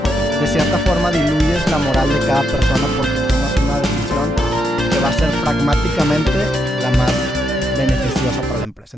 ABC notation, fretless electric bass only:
X:1
M:4/4
L:1/16
Q:1/4=111
K:F
V:1 name="Fretless electric bass" clef=bass
G,,,2 z G,,, G,,,2 G,,,2 G,,,2 F,,,2 G,,,2 A,,,2- | A,,,2 z A,,, A,,,2 A,,,2 A,,,2 A,,,2 A,,,2 A,,,2 | B,,,2 z B,,, B,,,2 B,,,2 B,,,2 A,,,2 B,,,2 C,,2- | C,,2 z C,, C,,2 C,,2 C,,2 C,,2 C,,2 C,,2 |]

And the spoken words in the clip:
de cierta forma diluyes la moral de cada persona porque tomas una decisión que va a ser pragmáticamente la más beneficiosa para la empresa.